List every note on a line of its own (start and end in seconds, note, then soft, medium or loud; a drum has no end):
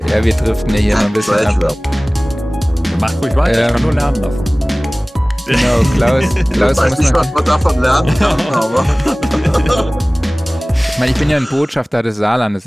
0.00 0.47 D#2 medium
0.00 1.47 F#3 medium
0.00 3.31 C#4 medium
0.00 2.22 F#4 loud
0.00 0.24 G#4 loud
0.00 0.25 A#4 medium
0.00 1.47 G#5 medium
0.08 snare loud
0.08 shaker soft
0.23 kick loud
0.23 open hi-hat medium
0.23 shaker soft
0.29 0.89 C#4 medium
0.29 0.89 F4 medium
0.29 0.89 F#4 medium
0.29 0.89 A#4 medium
0.29 1.46 D#5 medium
0.29 0.89 D#5 loud
0.29 kick medium
0.29 open hi-hat loud
0.29 shaker medium
0.46 0.56 A#1 medium
0.46 closed hi-hat medium
0.46 shaker soft
0.54 1.00 D#1 loud
0.54 shaker soft
0.69 snare medium
0.69 shaker soft
0.77 kick loud
0.77 open hi-hat loud
0.77 shaker medium
0.92 0.98 C#4 loud
0.92 0.98 F4 medium
0.92 0.98 F#4 medium
0.92 0.98 A#4 medium
0.92 0.98 D#5 loud
0.92 1.00 A#5 medium
0.92 closed hi-hat medium
0.92 shaker soft
1.00 snare loud
1.00 shaker soft
1.15 1.30 C#6 medium
1.15 finger snap medium
1.15 closed hi-hat medium
1.15 shaker soft
1.23 open hi-hat loud
1.23 shaker medium
1.38 closed hi-hat medium
1.38 shaker soft
1.46 1.58 C#2 loud
1.46 11.35 C#5 medium
1.46 1.65 G#5 loud
1.46 kick loud
1.46 shaker soft
1.61 finger snap medium
1.69 open hi-hat loud
1.69 shaker medium
1.84 2.32 C#2 medium
1.84 1.99 G#5 loud
1.84 finger snap medium
1.84 closed hi-hat medium
1.84 shaker soft
1.92 snare loud
1.92 shaker soft
1.97 4.92 B4 medium
2.07 kick loud
2.07 closed hi-hat soft
2.15 3.30 B3 medium
2.15 3.30 D#4 medium
2.15 3.30 E4 medium
2.15 3.30 G#4 medium
2.15 3.30 C#5 loud
2.15 2.34 G#5 medium
2.15 kick medium
2.15 open hi-hat loud
2.15 shaker medium
2.25 3.97 E6 medium
2.30 2.59 G#1 medium
2.30 closed hi-hat medium
2.30 shaker soft
2.39 shaker soft
2.54 2.68 G#5 medium
2.54 shaker soft
2.62 3.05 E2 medium
2.62 kick loud
2.62 open hi-hat loud
2.62 shaker medium
2.77 closed hi-hat medium
2.77 shaker soft
2.85 snare loud
2.85 shaker soft
3.00 closed hi-hat medium
3.00 shaker soft
3.08 3.20 E2 medium
3.08 open hi-hat loud
3.08 shaker medium
3.23 3.31 E5 medium
3.23 closed hi-hat medium
3.23 shaker soft
3.31 3.43 B1 loud
3.31 4.92 D3 loud
3.31 kick loud
3.31 shaker soft
3.46 3.68 E5 loud
3.46 finger snap medium
3.54 open hi-hat loud
3.54 shaker medium
3.69 4.17 B1 medium
3.69 finger snap medium
3.69 closed hi-hat medium
3.69 shaker soft
3.77 5.68 C#5 medium
3.77 snare loud
3.77 shaker soft
3.92 kick loud
3.92 closed hi-hat soft
4.00 4.91 A3 medium
4.00 4.91 C#4 medium
4.00 4.91 D4 medium
4.00 4.91 F#4 medium
4.00 4.91 B4 loud
4.00 open hi-hat loud
4.00 shaker medium
4.15 4.43 F#1 medium
4.15 closed hi-hat medium
4.15 shaker soft
4.23 shaker soft
4.38 shaker soft
4.46 4.90 D2 medium
4.46 kick loud
4.46 open hi-hat loud
4.46 shaker medium
4.61 4.69 E5 medium
4.61 closed hi-hat medium
4.61 shaker soft
4.69 snare loud
4.69 shaker soft
4.84 4.99 G#5 loud
4.84 finger snap medium
4.84 closed hi-hat medium
4.84 shaker soft
4.92 5.04 G#1 medium
4.92 open hi-hat loud
4.92 shaker medium
5.07 closed hi-hat medium
5.07 shaker soft
5.15 5.27 G#1 loud
5.15 5.34 B5 loud
5.15 kick loud
5.15 shaker soft
5.30 7.63 A#4 medium
5.30 finger snap medium
5.38 open hi-hat loud
5.38 shaker medium
5.48 9.60 F#4 medium
5.54 6.01 G#1 medium
5.54 5.68 B5 loud
5.54 finger snap medium
5.54 closed hi-hat medium
5.54 shaker soft
5.62 snare loud
5.62 shaker soft
5.75 7.63 G#5 medium
5.75 kick loud
5.75 closed hi-hat soft
5.85 6.76 F#3 medium
5.85 6.76 A#3 medium
5.85 6.76 B3 medium
5.85 6.76 D#4 medium
5.85 6.76 G#4 loud
5.85 6.03 B5 medium
5.85 kick medium
5.85 open hi-hat loud
5.85 shaker medium
6.00 6.28 D#2 medium
6.00 closed hi-hat medium
6.00 shaker soft
6.08 shaker soft
6.23 6.37 B5 loud
6.23 shaker soft
6.31 6.74 B1 medium
6.31 kick loud
6.31 open hi-hat loud
6.31 shaker medium
6.46 closed hi-hat medium
6.46 shaker soft
6.54 snare loud
6.54 shaker soft
6.69 closed hi-hat medium
6.69 shaker soft
6.77 6.89 D#2 medium
6.77 8.85 D#4 medium
6.77 open hi-hat loud
6.77 shaker medium
6.92 7.00 F#5 medium
6.92 closed hi-hat medium
6.92 shaker soft
7.00 7.12 D#2 loud
7.00 kick loud
7.00 shaker soft
7.15 7.37 F#5 loud
7.15 finger snap medium
7.15 closed hi-hat soft
7.20 11.35 C#5 medium
7.20 open hi-hat loud
7.20 shaker medium
7.38 7.86 D#2 medium
7.38 finger snap medium
7.38 closed hi-hat medium
7.38 shaker soft
7.46 snare loud
7.46 shaker soft
7.61 kick loud
7.61 open hi-hat medium
7.61 shaker soft
7.69 8.27 C#4 medium
7.69 8.28 F4 medium
7.69 8.28 F#4 medium
7.69 8.27 A#4 medium
7.69 8.28 D#5 loud
7.69 open hi-hat loud
7.69 shaker medium
7.84 8.32 A#1 medium
7.84 closed hi-hat medium
7.84 shaker soft
7.92 shaker soft
8.07 shaker soft
8.15 kick loud
8.15 open hi-hat loud
8.15 shaker medium
8.30 8.37 G#2 loud
8.30 8.36 C#4 loud
8.30 8.36 F4 medium
8.30 8.36 F#4 medium
8.30 8.36 A#4 medium
8.30 8.36 D#5 loud
8.30 8.38 C#6 medium
8.30 closed hi-hat medium
8.30 shaker soft
8.39 snare loud
8.39 shaker soft
8.54 8.68 F6 loud
8.54 finger snap medium
8.54 closed hi-hat medium
8.54 shaker soft
8.62 open hi-hat loud
8.62 shaker medium
8.77 8.83 F#2 medium
8.77 closed hi-hat medium
8.77 shaker soft
8.85 8.96 C#2 loud
8.85 11.35 E3 medium
8.85 9.03 G#5 loud
8.85 kick loud
8.85 shaker soft
9.00 finger snap medium
9.08 open hi-hat loud
9.08 shaker medium
9.14 10.69 D#5 medium
9.23 9.71 C#2 medium
9.23 9.37 G#5 medium
9.23 finger snap medium
9.23 closed hi-hat medium
9.23 shaker soft
9.31 snare loud
9.31 shaker soft
9.39 11.35 B5 medium
9.46 kick loud
9.46 closed hi-hat soft
9.54 10.68 B3 medium
9.54 10.68 D#4 medium
9.54 10.68 E4 medium
9.54 10.68 G#4 medium
9.54 10.68 C#5 loud
9.54 9.72 G#5 medium
9.54 kick medium
9.54 open hi-hat loud
9.54 shaker medium
9.69 9.97 G#1 medium
9.69 closed hi-hat medium
9.69 shaker soft
9.77 shaker soft
9.92 10.07 G#5 medium
9.92 shaker soft
10.00 10.44 E2 medium
10.00 kick loud
10.00 open hi-hat loud
10.00 shaker medium
10.15 closed hi-hat medium
10.15 shaker soft
10.23 snare loud
10.23 shaker soft
10.38 closed hi-hat medium
10.38 shaker soft
10.46 10.58 E2 medium
10.46 open hi-hat loud
10.46 shaker medium
10.61 10.69 E5 medium
10.61 closed hi-hat medium
10.61 shaker soft
10.69 10.81 B1 loud
10.69 11.35 D3 medium
10.69 kick loud
10.69 shaker soft
10.84 11.06 E5 medium
10.84 finger snap medium
10.92 open hi-hat loud
10.92 shaker medium
11.07 11.35 B1 medium
11.07 finger snap medium
11.07 closed hi-hat medium
11.07 shaker soft
11.15 snare loud
11.15 shaker soft
11.30 kick loud
11.30 closed hi-hat soft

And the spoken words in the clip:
ja, wir driften ja hier mal ein bisschen ab. Ja, macht ruhig weiter, ich kann nur Ähm, lernen davon. Genau, Klaus, Klaus Ich weiß muss nicht, man, was man davon lernen kann, aber Ich meine, ich bin ja ein Botschafter des Saarlandes.